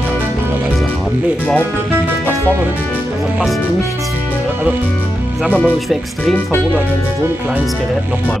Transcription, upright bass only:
Already playing: B1
0.36 D2
0.71 D2
1.05 E2
1.73 G#2
2.08 E2
2.42 D2
3.10 F#2
3.44 F#2
3.79 B1
4.47 F#2
4.64 D2
4.81 F#2
5.15 B1
5.84 F#2
6.01 D2
6.19 F#2
6.53 F#1
7.21 C#2
7.38 A1
7.55 C#2
7.90 F#1

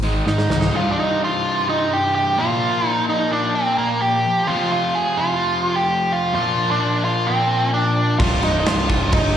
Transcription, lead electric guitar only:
0.28 D#4
0.77 F4
0.92 D4
1.00 D#4
1.24 F4
1.69 D#4
1.93 G4
2.15 G4
2.38 F4
2.87 D#4
3.09 D#4
3.32 D4
3.55 C4
3.78 A#3
4.01 G4
4.47 F4
4.72 F4
4.95 G#4
5.17 F4
5.76 G4
6.12 F4
6.35 F4
6.71 D4
7.05 F4
7.26 C4
7.74 D4
8.19 F4
8.44 D#4
8.60 D#4
8.68 F4
9.14 D#4

